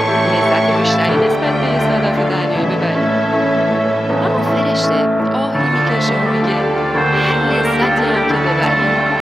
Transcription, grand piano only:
Already playing: A2
0.07 A3 E4 G4
0.41 A3 E4 G4
0.74 A3 E4 G4
1.09 D2
1.45 A3 D4 F4
1.79 A3 D4 F4
2.16 A3 D4 F4
2.55 A1
2.95 A3 C#4 E4
3.32 A3 C#4 E4
3.70 A3 C#4 E4
4.09 E2
4.46 A3 C#4 E4
4.83 A3 C#4 E4
5.19 A3 C#4 E4
5.55 D2
5.73 F4
5.92 A3
6.08 G3
6.26 A3
6.43 F4
6.60 G4
6.76 F4
6.95 D2
7.12 G4
7.30 A#3
7.47 A3
7.63 A#3
7.81 G4
7.98 A4
8.13 G4
8.29 D2
8.47 A4
8.63 A3
8.79 G3
8.95 A3
9.11 A4

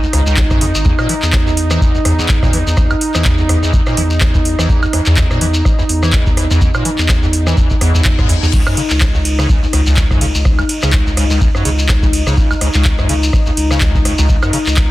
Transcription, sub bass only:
0.13 C#2
0.51 G#1
0.61 F2
0.75 G#1
0.85 E2
1.23 E2
2.05 E2
2.67 E2
2.77 E2
3.15 E2
3.97 E2
4.59 E2
4.69 E2
5.07 E2
5.89 E2
6.51 E2
6.61 E2
6.99 E2
7.81 E2
8.43 E2
8.53 C#2
8.91 C#2
9.73 C#2
10.35 C#2
10.45 C#2
10.83 C#2
11.65 C#2
12.27 C#2
12.37 C#2
12.75 C#2
13.57 C#2
14.19 C#2
14.29 C#2
14.67 C#2

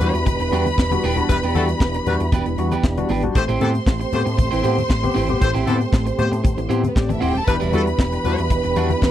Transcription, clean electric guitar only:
0.14 muted clean electric guitar stroke
0.26 muted clean electric guitar stroke
0.40 muted clean electric guitar stroke
0.53 B3 D4 G4 B4
0.66 muted clean electric guitar stroke
0.78 muted clean electric guitar stroke
0.92 muted clean electric guitar stroke
1.04 B3 D4 G4 B4
1.17 muted clean electric guitar stroke
1.30 muted clean electric guitar stroke
1.43 B3 D4 G4 B4
1.55 B3 D4 G4 B4
1.70 muted clean electric guitar stroke
1.82 muted clean electric guitar stroke
1.95 muted clean electric guitar stroke
2.21 muted clean electric guitar stroke
2.33 B3 D4 G4 B4
2.47 muted clean electric guitar stroke
2.58 muted clean electric guitar stroke
2.72 B3 D4 G4 B4
2.84 muted clean electric guitar stroke
2.98 muted clean electric guitar stroke
3.10 B3 D4 G4 B4
3.24 muted clean electric guitar stroke
3.35 muted clean electric guitar stroke
3.48 C4 E4 G4 C5
3.60 C4 E4 G4 C5
3.74 muted clean electric guitar stroke
3.86 muted clean electric guitar stroke
4.00 muted clean electric guitar stroke
4.26 muted clean electric guitar stroke
4.38 muted clean electric guitar stroke
4.51 C4 E4 G4 C5
4.63 C4 E4 G4 C5
4.77 muted clean electric guitar stroke
4.89 muted clean electric guitar stroke
5.03 muted clean electric guitar stroke
5.14 C4 E4 G4 C5
5.28 muted clean electric guitar stroke
5.40 muted clean electric guitar stroke
5.54 C4 E4 G4 C5
5.66 C4 E4 G4 C5
5.80 muted clean electric guitar stroke
5.92 muted clean electric guitar stroke
6.06 muted clean electric guitar stroke
6.32 muted clean electric guitar stroke
6.44 muted clean electric guitar stroke
6.58 muted clean electric guitar stroke
6.69 C4 E4 G4 C5
6.83 muted clean electric guitar stroke
6.96 muted clean electric guitar stroke
7.09 muted clean electric guitar stroke
7.21 C4 E4 G4 C5
7.35 muted clean electric guitar stroke
7.47 muted clean electric guitar stroke
7.60 G3 D4 E4 B4
7.72 G3 D4 E4 B4
7.86 muted clean electric guitar stroke
7.99 muted clean electric guitar stroke
8.13 muted clean electric guitar stroke
8.39 muted clean electric guitar stroke
8.51 muted clean electric guitar stroke
8.64 muted clean electric guitar stroke
8.76 G3 D4 E4 B4
8.90 muted clean electric guitar stroke
9.02 muted clean electric guitar stroke

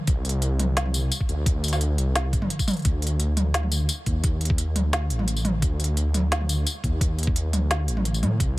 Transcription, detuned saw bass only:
0.08 C2
0.59 C2
1.29 D2
1.98 C2
2.33 G1
2.85 D2
3.37 D2
4.06 D#2
4.76 D2
5.10 A1
5.62 D2
6.14 D2
6.84 D#2
7.53 D2
7.88 A1
8.22 A2
8.40 C2

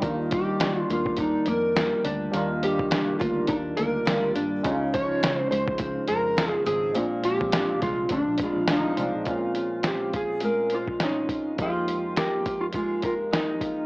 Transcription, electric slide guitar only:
0.34 G4
0.79 F4
0.93 F4
1.20 D#4
1.48 A#4
2.64 G4
3.20 F4
3.48 D#4
3.77 A#4
4.94 C#5
5.37 C5
5.51 C5
6.08 A#4
6.50 G#4
6.67 G#4
7.25 G4
7.83 F4
8.12 D4
8.43 F4
8.72 D#4
9.30 F4
9.87 G4
10.16 G#4
10.45 A#4
10.74 F4
11.04 D#4
11.62 F4
12.18 G4
12.61 F4
12.75 F4
13.06 F4
13.32 D#4

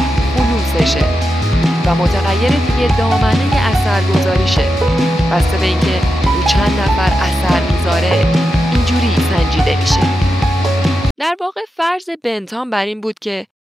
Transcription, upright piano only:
Already playing: G#5
0.40 G#5
0.81 E5
1.01 D#5
2.90 G#5
3.12 F#5
3.52 G#5
3.75 F#5
4.16 C#5
4.58 C#5
4.81 B4
6.26 B5
6.46 G#5
6.88 A5
7.11 G#5
7.52 D#5
7.91 D#5
8.11 C#5
9.59 F#5
9.92 A5
10.01 G#5
10.42 G#5
10.65 C#5

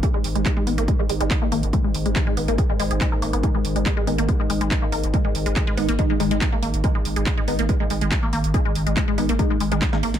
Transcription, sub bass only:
0.24 G#1
0.35 G#1
0.67 G#1
0.78 G#1
1.09 G#1
1.21 G#1
1.52 G#1
1.63 G#1
1.95 G#1
2.06 G#1
2.37 G#1
2.48 G#1
2.80 G#1
2.91 G#1
3.22 G#1
3.33 G#1
3.65 G#1
3.76 G#1
4.07 G#1
4.18 G#1
4.50 G#1
4.61 G#1
4.92 G#1
5.04 G#1
5.35 G#1
5.46 G#1
5.78 G#1
5.89 G#1
6.20 G#1
6.31 G#1
6.63 G#1
6.74 G#1
7.05 G#1
7.16 G#1
7.48 G#1
7.59 G#1
7.90 G#1
8.02 G#1
8.33 G#1
8.44 G#1
8.75 G#1
8.86 G#1
9.18 G#1
9.29 G#1
9.60 G#1
9.72 G#1
10.03 G#1
10.14 G#1

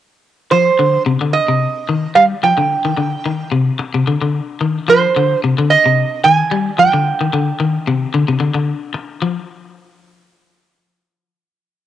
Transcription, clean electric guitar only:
0.52 F3
0.79 D3
1.06 C3
1.21 D3
1.48 C3
1.89 D#3
2.16 G3
2.43 F3
2.58 D3
2.85 D#3
2.98 D3
3.26 D#3
3.52 C3
3.79 muted clean electric guitar stroke
3.94 C3
4.07 D3
4.22 D3
4.61 D#3
4.88 F3
5.16 D3
5.44 C3
5.58 D3
5.86 C3
6.25 D#3
6.51 G3
6.78 F3
6.93 D3
7.21 D#3
7.33 D3
7.60 D#3
7.87 C3
8.14 D3
8.28 C3
8.40 D3
8.54 D3
8.94 muted clean electric guitar stroke
9.22 F3

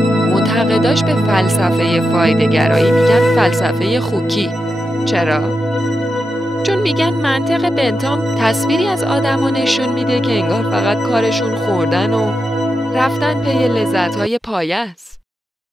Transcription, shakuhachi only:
2.75 B4
3.64 C#5
4.08 F#5
5.45 E5
5.88 C#5
7.21 B4
8.12 A4
12.11 F#5
12.54 E5
13.42 C#5

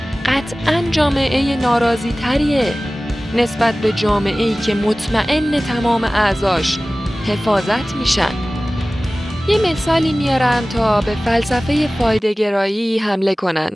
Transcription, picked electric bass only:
0.13 G1
0.35 A1
0.61 A1
0.85 A1
1.11 D2
1.35 D2
1.59 D2
1.86 D2
2.10 D2
2.35 D2
2.60 D2
2.84 D2
3.10 D2
3.59 G2
3.84 A2
4.08 C2
4.33 D2
4.57 D2
4.82 D2
5.08 C2
5.31 C2
5.55 C2
5.81 C2
6.07 C2
6.32 C2
6.56 C2
6.80 B1
7.06 A1
7.53 D2
7.79 C2
8.05 B1
8.29 B1
8.52 B1
8.77 B1
9.04 E1
9.27 E1
9.50 D2
9.77 C2
10.01 G2
10.25 C2
10.50 C2
10.77 D2
11.02 E1
11.25 B1
11.50 E1
11.75 E1
12.01 A1

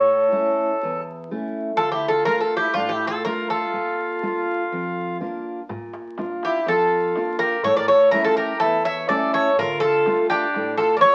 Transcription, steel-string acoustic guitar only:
Already playing: A2
0.32 A3 C#4 E4
0.83 E2
1.31 A3 C#4 E4
1.79 D3
2.27 A3 D4 F4
2.76 A2
3.26 A3 D4 F4
3.73 A#2
4.23 A#3 D4 F4
4.72 F2
5.20 A#3 D4 F4
5.69 A#2
6.18 A#3 D4 F4
6.66 F2
7.16 A#3 D4 F4
7.65 A2
8.13 A3 C#4 E4
8.63 E2
9.10 A3 C#4 E4
9.59 D3
10.06 A3 D4 F4
10.56 A2
11.04 A3 D4 F4

